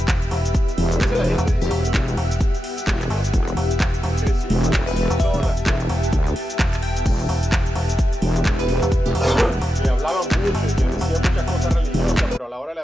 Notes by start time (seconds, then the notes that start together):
Already playing: B3 G4 E5
0.00 F#5
0.08 E1, kick, clap, closed hi-hat, cabasa
0.22 closed hi-hat, cabasa
0.31 E1, open hi-hat
0.45 closed hi-hat, cabasa
0.55 kick, closed hi-hat, cabasa
0.69 closed hi-hat, cabasa
0.78 E1, open hi-hat
0.92 closed hi-hat, cabasa
1.01 E1, kick, clap, closed hi-hat, cabasa
1.15 B4, closed hi-hat, cabasa
1.24 B4, open hi-hat
1.38 E1, closed hi-hat, cabasa
1.48 kick, closed hi-hat, cabasa
1.61 E1 G4, closed hi-hat, cabasa
1.71 E1 G4, open hi-hat
1.85 closed hi-hat, cabasa
1.94 E1, kick, clap, closed hi-hat, cabasa
2.08 closed hi-hat, cabasa
2.17 E1, open hi-hat
2.31 closed hi-hat, cabasa
2.41 kick, closed hi-hat, cabasa
2.55 closed hi-hat, cabasa
2.64 open hi-hat
2.78 closed hi-hat, cabasa
2.87 E1, kick, clap, closed hi-hat, cabasa
3.01 clap, closed hi-hat, cabasa
3.10 G1, open hi-hat
3.24 closed hi-hat, cabasa
3.34 E1, kick, closed hi-hat, cabasa
3.48 closed hi-hat, cabasa
3.57 E1, open hi-hat
3.71 A5, closed hi-hat, cabasa
3.80 E1, kick, clap, closed hi-hat, cabasa
3.94 closed hi-hat, cabasa
4.03 E1, open hi-hat
4.17 closed hi-hat, cabasa
4.27 kick, closed hi-hat, cabasa
4.41 closed hi-hat, cabasa
4.50 E1, open hi-hat
4.64 closed hi-hat, cabasa
4.73 E1, kick, clap, closed hi-hat, cabasa
4.87 B4, closed hi-hat, cabasa
4.96 B4, open hi-hat
5.10 E1, closed hi-hat, cabasa
5.20 E5, kick, closed hi-hat, cabasa
5.34 E1 E5, closed hi-hat, cabasa
5.43 E1, kick, open hi-hat
5.57 closed hi-hat, cabasa
5.66 E1, kick, clap, closed hi-hat, cabasa
5.80 closed hi-hat, cabasa
5.89 E1, open hi-hat
6.03 closed hi-hat, cabasa
6.13 D2, kick, closed hi-hat, cabasa
6.27 closed hi-hat, cabasa
6.36 open hi-hat
6.50 closed hi-hat, cabasa
6.59 E1, kick, clap, closed hi-hat, cabasa
6.73 clap, closed hi-hat, cabasa
6.82 G5, open hi-hat
6.96 closed hi-hat, cabasa
7.06 E1, kick, closed hi-hat, crash, cabasa
7.20 closed hi-hat, cabasa
7.29 E1, open hi-hat
7.43 F#5, closed hi-hat, cabasa
7.52 E1, kick, clap, closed hi-hat, cabasa
7.66 closed hi-hat, cabasa
7.75 E1, open hi-hat
7.89 closed hi-hat, cabasa
7.99 kick, closed hi-hat, cabasa
8.13 closed hi-hat, cabasa
8.22 E1, open hi-hat
8.36 closed hi-hat, cabasa
8.45 E1, kick, clap, closed hi-hat, cabasa
8.59 B4, closed hi-hat, cabasa
8.69 B4, open hi-hat
8.82 E1, closed hi-hat, cabasa
8.92 kick, closed hi-hat, cabasa
9.06 E1 G4, closed hi-hat, cabasa
9.15 E1 G4, open hi-hat
9.29 closed hi-hat, cabasa
9.38 E1, kick, clap, closed hi-hat, cabasa
9.52 closed hi-hat, cabasa
9.61 E1, open hi-hat
9.75 closed hi-hat, cabasa
9.85 kick, closed hi-hat, cabasa
9.99 closed hi-hat, cabasa
10.08 open hi-hat
10.22 closed hi-hat, cabasa
10.31 E1, kick, clap, closed hi-hat, cabasa
10.45 clap, closed hi-hat, cabasa
10.55 G1, open hi-hat
10.69 closed hi-hat, cabasa
10.78 E1, kick, closed hi-hat, cabasa
10.92 closed hi-hat, cabasa
11.01 E1, open hi-hat
11.15 G5, closed hi-hat, cabasa
11.24 E1, kick, clap, closed hi-hat, cabasa
11.38 closed hi-hat, cabasa
11.48 E1, open hi-hat
11.62 closed hi-hat, cabasa
11.71 kick, closed hi-hat, cabasa
11.85 closed hi-hat, cabasa
11.94 E1, open hi-hat
12.08 closed hi-hat, cabasa
12.17 E1, kick, clap, closed hi-hat, cabasa
12.31 B4, closed hi-hat, cabasa